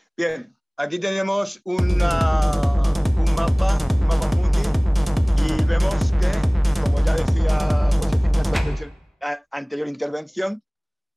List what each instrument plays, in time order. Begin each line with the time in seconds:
1.79 kick, closed hi-hat
1.89 analog synth bass G1, open hi-hat
2.00 analog synth bass G1, open hi-hat
2.11 analog synth bass F1, closed hi-hat
2.21 kick, closed hi-hat
2.32 analog synth bass G1
2.42 analog synth bass G1, open hi-hat
2.53 analog synth bass G1, closed hi-hat
2.63 kick, closed hi-hat
2.74 analog synth bass G1
2.84 analog synth bass G1, open hi-hat
2.95 analog synth bass G1, closed hi-hat
3.05 kick, closed hi-hat
3.16 analog synth bass G1
3.27 analog synth bass G1, open hi-hat
3.37 analog synth bass G1, closed hi-hat
3.48 kick, closed hi-hat
3.58 analog synth bass G1, open hi-hat
3.69 analog synth bass G1, open hi-hat
3.80 analog synth bass F1, closed hi-hat
3.90 kick, closed hi-hat
4.01 analog synth bass G1
4.11 analog synth bass G1, open hi-hat
4.22 analog synth bass G1, closed hi-hat
4.32 kick, closed hi-hat
4.43 analog synth bass G1
4.53 analog synth bass G1, open hi-hat
4.64 analog synth bass G1, closed hi-hat
4.74 kick, closed hi-hat
4.85 analog synth bass G1
4.96 analog synth bass G1, open hi-hat
5.06 analog synth bass G1, closed hi-hat
5.17 kick, closed hi-hat
5.28 analog synth bass G1, open hi-hat
5.38 analog synth bass G1, open hi-hat
5.49 analog synth bass F1, closed hi-hat
5.59 kick, closed hi-hat
5.70 analog synth bass G1
5.80 analog synth bass G1, open hi-hat
5.91 analog synth bass G1, closed hi-hat
6.01 kick, closed hi-hat
6.12 analog synth bass G1
6.22 analog synth bass G1, open hi-hat
6.33 analog synth bass G1, closed hi-hat
6.43 kick, closed hi-hat
6.54 analog synth bass G1
6.65 analog synth bass G1, open hi-hat
6.75 analog synth bass G1, closed hi-hat
6.86 kick, closed hi-hat
6.97 analog synth bass G1, open hi-hat
7.07 analog synth bass G1, open hi-hat
7.18 analog synth bass F1, closed hi-hat
7.28 kick, closed hi-hat
7.39 analog synth bass G1
7.49 analog synth bass G1, open hi-hat
7.60 analog synth bass G1, closed hi-hat
7.70 kick, closed hi-hat
7.81 analog synth bass G1
7.91 analog synth bass G1, open hi-hat
8.02 analog synth bass G1, closed hi-hat
8.13 kick, closed hi-hat
8.23 analog synth bass G1
8.34 analog synth bass G1, open hi-hat
8.45 analog synth bass G1, closed hi-hat
8.55 analog synth bass G1, kick, clap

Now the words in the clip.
Bien, aquí tenemos un mapa, un mapa mundi, y vemos que, como ya decía Josefina en su anterior intervención,